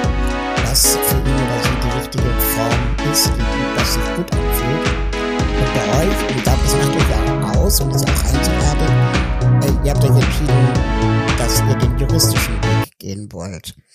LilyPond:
<<
  \new Staff \with { instrumentName = "Analog polysynth" } { \time 4/4 \key b \mixolydian \tempo 4 = 112 <b cis' dis' fis'>4 r8 <b cis' dis' gis'>8 r16 <b cis' dis' a'>4~ <b cis' dis' a'>16 r8 | <a cis' e' a'>4~ <a cis' e' a'>16 r16 <a cis' e' a'>8 r16 <a cis' e' b'>4~ <a cis' e' b'>16 r8 | <gis b e' gis'>4~ <gis b e' gis'>16 r16 <gis b e' gis'>8 <gis bis dis' gis'>16 <gis bis dis' gis'>4~ <gis bis dis' gis'>16 r8 | <gis cis' e' gis'>4. r2 <b cis' dis' fis'>8~ |
<b cis' dis' fis'>4 r2 r8 <b cis' dis' fis'>8 | <a cis' e' a'>4. r2 <a cis' e' a'>8 | }
  \new Staff \with { instrumentName = "Supersaw synth" } { \clef bass \time 4/4 \key b \mixolydian << { r1 | r1 | r1 | <e gis>2.~ <e gis>8 <fis b dis'>8~ |
<fis b dis'>1 | <e a e'>1 | } \\ { r1 | r1 | r1 | cis1~ |
cis1~ | cis1 | } >> }
  \new Staff \with { instrumentName = "FM bass" } { \clef bass \time 4/4 \key b \mixolydian r1 | r1 | r1 | cis,8 cis8 cis,8 cis8 cis,8 cis16 cis16 cis,8 b,,8~ |
b,,8 b,8 b,,8 b,8 b,,8 b,16 b,16 b,,8 b,8 | a,,8 a,8 a,,8 a,8 a,,8 a,16 a,16 a,,8 a,8 | }
  \new DrumStaff \with { instrumentName = "Drums" } \drummode { \time 4/4 <hh bd>8 hh8 <hc hh bd sn>8 hh8 <hh bd>8 hh8 <hc hh bd sn>8 hh8 | <hh bd>8 hh8 <hc hh bd sn>8 hh8 <hh bd>8 hh8 <hc hh bd sn>8 hh8 | <hh bd>8 hh8 <hc hh bd sn>8 hh8 \tuplet 3/2 { <hh bd sn>16 sn16 sn16 <hh sn>16 sn16 sn16 <hh bd sn>16 sn16 sn16 <hh sn>16 sn16 sn16 } | <cymc hh bd>8 hh8 <hc hh bd sn>8 hh8 <hh bd>8 hh8 <hc hh bd sn>8 hh8 |
<hh bd>8 hh8 <hc hh bd sn>8 hh8 <hh bd>8 hh8 <hc hh bd sn>8 hh8 | <hh bd>8 hh8 <hc hh bd sn>8 hh8 <hh bd>8 hh8 <hc hh bd sn>8 hh8 | }
>>